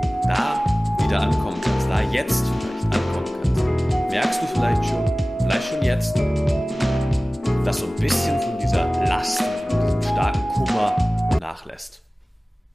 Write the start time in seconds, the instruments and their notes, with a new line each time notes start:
Already playing: grand piano F#3 B3 C#4 E4 G#4, vibraphone F#5
0.03 muted fingered electric bass stroke, kick, closed hi-hat
0.23 fingered electric bass B1, maracas
0.35 vibraphone G#5, finger snap, snare, clap, closed hi-hat, maracas
0.55 maracas
0.66 fingered electric bass A1, kick, closed hi-hat, maracas
0.85 maracas
0.98 fingered electric bass D2, grand piano F#3 A3 C#4 E4, kick, closed hi-hat, maracas
1.02 grand piano G4, vibraphone A5
1.09 grand piano G#3
1.19 closed hi-hat, maracas
1.31 kick, closed hi-hat, maracas
1.51 snare, maracas
1.62 grand piano G3 C4 D4 E4, finger snap, closed hi-hat, maracas
1.66 fingered electric bass C2, grand piano A4, snare, clap
1.73 grand piano A#4
1.83 maracas
1.95 kick, open hi-hat, maracas
2.17 maracas
2.26 fingered electric bass B1, grand piano A3 C#4 E4 F#4, closed hi-hat, maracas
2.31 grand piano A4
2.49 snare, maracas
2.60 muted fingered electric bass stroke, snare, closed hi-hat, maracas
2.81 fingered electric bass A1, maracas
2.91 fingered electric bass F1, grand piano G3 C4 E4 F4, finger snap, closed hi-hat, maracas
2.95 grand piano A4, snare, clap
3.13 maracas
3.26 closed hi-hat, maracas
3.44 fingered electric bass B1, kick, closed hi-hat, maracas
3.56 fingered electric bass E1, grand piano F#3 B3 D#4 E4, kick, closed hi-hat, maracas
3.60 grand piano F#4
3.67 grand piano G#4
3.78 closed hi-hat, maracas
3.89 vibraphone F#5, kick, closed hi-hat, maracas
4.10 snare, maracas
4.22 finger snap, snare, clap, closed hi-hat, maracas
4.42 maracas
4.50 grand piano F#3 B3
4.55 fingered electric bass A1, grand piano C#4 E4, vibraphone G#5, closed hi-hat, maracas
4.60 grand piano G4
4.66 grand piano G#4
4.72 kick, maracas
4.87 vibraphone E5, closed hi-hat, maracas
5.07 kick, maracas
5.19 muted fingered electric bass stroke, kick, closed hi-hat
5.40 fingered electric bass B1, maracas
5.50 vibraphone D#5, finger snap, snare, clap, closed hi-hat, maracas
5.72 maracas
5.82 fingered electric bass A1, kick, closed hi-hat, maracas
6.03 maracas
6.14 fingered electric bass D2, grand piano C#3 F#3 A3 E4, vibraphone D5, kick, closed hi-hat, maracas
6.19 grand piano G#4
6.36 closed hi-hat, maracas
6.47 vibraphone E5, kick, closed hi-hat, maracas
6.68 snare, maracas
6.79 fingered electric bass C2, grand piano A#3 C4 D4 E4, finger snap, snare, clap, closed hi-hat, maracas
6.83 grand piano G4
7.00 maracas
7.11 kick, closed hi-hat, maracas
7.34 maracas
7.43 fingered electric bass B1, grand piano A3 C#4 E4, closed hi-hat, maracas
7.47 grand piano F#4 G#4
7.64 maracas
7.77 muted fingered electric bass stroke, closed hi-hat
7.97 fingered electric bass A1, maracas
8.07 fingered electric bass F1, grand piano A3 C4 F4, finger snap, clap, closed hi-hat, maracas
8.12 grand piano G4, vibraphone F5, snare
8.29 maracas
8.41 closed hi-hat, maracas
8.60 fingered electric bass B1, maracas
8.72 fingered electric bass E1, grand piano B3 D#4 E4 F#4, kick, closed hi-hat, maracas
8.77 grand piano G#4, vibraphone F#5
8.93 closed hi-hat, maracas
9.05 kick, closed hi-hat, maracas
9.24 snare, maracas
9.36 vibraphone D#5, finger snap, snare, clap, closed hi-hat, maracas
9.57 maracas
9.66 grand piano B3 C#4, maracas
9.70 fingered electric bass A1, grand piano E4 F#4, closed hi-hat
9.76 grand piano G4
9.82 grand piano G#4
9.88 kick, maracas
10.02 vibraphone G#5, closed hi-hat, maracas
10.22 kick, maracas
10.34 muted fingered electric bass stroke, kick, closed hi-hat
10.54 fingered electric bass B1, maracas
10.66 vibraphone F#5, finger snap, snare, clap, closed hi-hat, maracas
10.87 maracas
10.98 fingered electric bass A1, kick, closed hi-hat, maracas
11.18 maracas
11.29 fingered electric bass D2, grand piano A3 C#4 E4 F#4, vibraphone E5, kick, closed hi-hat, maracas
11.34 grand piano G#4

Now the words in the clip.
da wieder ankommen kannst, da jetzt vielleicht ankommen kannst, merkst du vielleicht schon, vielleicht schon jetzt, dass so ein bisschen von dieser Last und von diesem starken Kummer nachlässt.